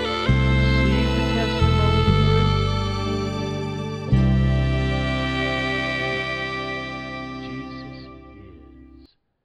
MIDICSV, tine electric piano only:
0, 0, Header, 1, 2, 480
1, 0, Start_track
1, 0, Key_signature, 0, "major"
1, 0, Tempo, 869565
1, 155, Time_signature, 4, 2, 24, 8
1, 638, Tempo, 920245
1, 1118, Tempo, 986842
1, 1598, Tempo, 1060071
1, 4312, End_track
2, 0, Start_track
2, 0, Title_t, "Tine electric piano"
2, 0, Program_c, 0, 4
2, 0, Control_c, 0, 64, 127
2, 0, Note_on_c, 0, 57, 91
2, 0, Note_on_c, 0, 62, 79
2, 0, Note_on_c, 0, 65, 76
2, 0, Note_on_c, 0, 67, 98
2, 0, Note_on_c, 0, 68, 69
2, 0, Note_on_c, 0, 69, 87
2, 129, Note_off_c, 0, 57, 0
2, 130, Note_off_c, 0, 62, 0
2, 132, Note_off_c, 0, 65, 0
2, 134, Note_off_c, 0, 67, 0
2, 147, Note_on_c, 0, 57, 103
2, 152, Note_on_c, 0, 60, 99
2, 153, Note_on_c, 0, 48, 74
2, 154, Note_on_c, 0, 64, 94
2, 156, Note_off_c, 0, 69, 0
2, 156, Note_on_c, 0, 69, 108
2, 162, Control_c, 0, 64, 0
2, 163, Note_off_c, 0, 68, 0
2, 261, Control_c, 0, 64, 127
2, 610, Note_off_c, 0, 57, 0
2, 612, Note_off_c, 0, 60, 0
2, 613, Note_off_c, 0, 64, 0
2, 614, Note_off_c, 0, 69, 0
2, 633, Note_on_c, 0, 57, 84
2, 637, Note_on_c, 0, 60, 83
2, 641, Note_on_c, 0, 64, 79
2, 642, Note_on_c, 0, 69, 96
2, 853, Note_off_c, 0, 48, 0
2, 1091, Note_off_c, 0, 57, 0
2, 1093, Note_off_c, 0, 60, 0
2, 1095, Note_off_c, 0, 64, 0
2, 1095, Note_off_c, 0, 69, 0
2, 1115, Note_on_c, 0, 57, 74
2, 1116, Note_on_c, 0, 62, 66
2, 1118, Note_on_c, 0, 50, 65
2, 1119, Note_on_c, 0, 43, 64
2, 1121, Note_on_c, 0, 67, 64
2, 1123, Control_c, 0, 64, 0
2, 1124, Note_on_c, 0, 69, 79
2, 1209, Control_c, 0, 64, 127
2, 1572, Note_off_c, 0, 57, 0
2, 1572, Note_off_c, 0, 62, 0
2, 1575, Note_off_c, 0, 67, 0
2, 1576, Note_off_c, 0, 69, 0
2, 1594, Note_on_c, 0, 57, 88
2, 1596, Note_on_c, 0, 62, 88
2, 1600, Note_on_c, 0, 67, 78
2, 1602, Note_on_c, 0, 69, 106
2, 1816, Note_off_c, 0, 43, 0
2, 1816, Note_off_c, 0, 50, 0
2, 2048, Note_off_c, 0, 57, 0
2, 2049, Note_off_c, 0, 62, 0
2, 2051, Note_off_c, 0, 67, 0
2, 2052, Note_off_c, 0, 69, 0
2, 2059, Note_on_c, 0, 60, 85
2, 2075, Note_on_c, 0, 36, 86
2, 2076, Note_on_c, 0, 62, 75
2, 2081, Control_c, 0, 64, 0
2, 2091, Note_on_c, 0, 64, 91
2, 2157, Control_c, 0, 64, 127
2, 3823, Note_off_c, 0, 60, 0
2, 3840, Note_off_c, 0, 36, 0
2, 3840, Note_off_c, 0, 62, 0
2, 3855, Note_off_c, 0, 64, 0
2, 4312, End_track
0, 0, End_of_file